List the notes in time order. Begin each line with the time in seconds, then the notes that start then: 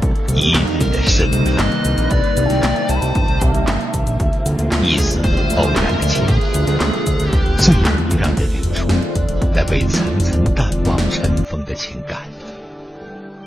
Already playing: A#3
0.02 C2 C3 D#3 G3 D#4, kick, closed hi-hat, cabasa
0.16 closed hi-hat
0.28 C2, closed hi-hat, cabasa
0.41 C2, closed hi-hat, cabasa
0.54 C2, snare, clap, closed hi-hat, cabasa
0.67 closed hi-hat
0.81 C2 A#4, kick, snare, closed hi-hat, cabasa
0.94 C2, closed hi-hat, cabasa
1.07 G1 C5, kick, closed hi-hat, cabasa
1.20 C2, closed hi-hat
1.33 C2, closed hi-hat, cabasa
1.46 C2, closed hi-hat, cabasa
1.59 G1 D#5, snare, clap, closed hi-hat, cabasa
1.72 closed hi-hat
1.85 C2, closed hi-hat, cabasa
1.98 A#1, closed hi-hat, cabasa
2.11 C2 D5, kick, closed hi-hat, cabasa
2.24 closed hi-hat
2.37 C2, closed hi-hat, cabasa
2.50 C2, snare, closed hi-hat, cabasa
2.63 C2, snare, clap, closed hi-hat, cabasa
2.76 closed hi-hat
2.89 C2 C5, closed hi-hat, cabasa
3.02 C2, closed hi-hat, cabasa
3.15 G1, kick, closed hi-hat, cabasa
3.28 C2, closed hi-hat
3.41 C2, kick, closed hi-hat, cabasa
3.55 C2, closed hi-hat, cabasa
3.68 G1, snare, clap, closed hi-hat, cabasa
3.81 closed hi-hat
3.94 C2, kick, closed hi-hat, cabasa
4.07 A#1, closed hi-hat, cabasa
4.20 D2 D3 F3 G#3 F4, kick, closed hi-hat, cabasa
4.33 closed hi-hat
4.46 D2, closed hi-hat, cabasa
4.59 D2, closed hi-hat, cabasa
4.72 D2, snare, clap, closed hi-hat, cabasa
4.85 closed hi-hat
4.98 D2 G#4, kick, snare, closed hi-hat, cabasa
5.11 D2, closed hi-hat, cabasa
5.24 D1 C5, kick, closed hi-hat, cabasa
5.37 D2, closed hi-hat
5.50 D2, closed hi-hat, cabasa
5.63 D2, closed hi-hat, cabasa
5.76 D1 A#4, snare, clap, closed hi-hat, cabasa
5.89 closed hi-hat
6.02 D2, closed hi-hat, cabasa
6.15 C2, closed hi-hat, cabasa
6.28 D2 G#4, kick, closed hi-hat, cabasa
6.41 closed hi-hat
6.54 D2, closed hi-hat, cabasa
6.67 D2, snare, closed hi-hat, cabasa
6.80 D2, snare, clap, closed hi-hat, cabasa
6.93 closed hi-hat
7.07 D2, kick, closed hi-hat, cabasa
7.20 D2, closed hi-hat, cabasa
7.27 G4
7.33 D1, kick, closed hi-hat, cabasa
7.46 D1, closed hi-hat
7.59 D2, kick, closed hi-hat, cabasa
7.72 D1, closed hi-hat, cabasa
7.85 D2, snare, clap, closed hi-hat, cabasa
7.98 closed hi-hat, high tom
8.11 D2, kick, closed hi-hat, mid tom, cabasa
8.24 D2, snare, closed hi-hat, cabasa
8.37 F1 D#3 F3 G#3 C4 F4, kick, closed hi-hat, crash
8.50 closed hi-hat
8.63 F1, closed hi-hat
8.76 F1, closed hi-hat
8.89 F1, snare, closed hi-hat
9.02 closed hi-hat
9.15 F1, kick, closed hi-hat
9.29 F1, closed hi-hat
9.42 F2, kick, closed hi-hat
9.55 F1, closed hi-hat
9.68 F1, closed hi-hat
9.81 F1, closed hi-hat
9.94 F2, snare, closed hi-hat
10.07 closed hi-hat
10.20 F1, closed hi-hat
10.33 D#1, closed hi-hat
10.46 F1, kick, closed hi-hat
10.59 closed hi-hat
10.72 F1, closed hi-hat
10.85 F1, snare, closed hi-hat
10.98 F1, snare, closed hi-hat
11.11 closed hi-hat
11.24 F1, closed hi-hat
11.37 F1, closed hi-hat